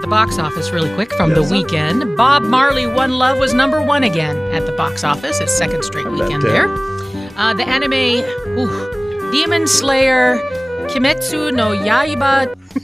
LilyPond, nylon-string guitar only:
\new Staff \with { instrumentName = "Nylon-string guitar" } { \time 2/4 \tempo 4 = 115 << { r8 <g b d'>16 r8. <g b d'>16 r16 | r8 <g b d'>16 r8. <g b d'>16 r16 | r8 <g c' ees'>16 r8. <g c' ees'>16 r16 | r8 <g b d'>16 r8. <g b d'>16 r16 |
r8 <g b d'>16 r8. <g b d'>16 r16 | r8 <g b d'>16 r8. <g b d'>16 r16 | r8 <g b d'>16 r8. <g b d'>16 r16 | r8 <g b d'>16 r8. <g b d'>16 r16 |
r8 <g b d'>16 r8. <g b d'>16 r16 | r8 <aes c' ees'>16 r8. <aes c' ees'>16 r16 | r8 <aes c' f'>16 r8. <aes c' f'>16 r16 | r8 <b d' g'>16 r8. <b d' g'>16 r16 | } \\ { g,4 g,4 | g,4 g,4 | c4 g,4 | g,4 g,4 |
g,4 g,4 | g,4 g,4 | g,4 g,4 | g,4 g,4 |
g,4 g,4 | aes,4 aes,4 | f,4 c4 | g,4 g,4 | } >> }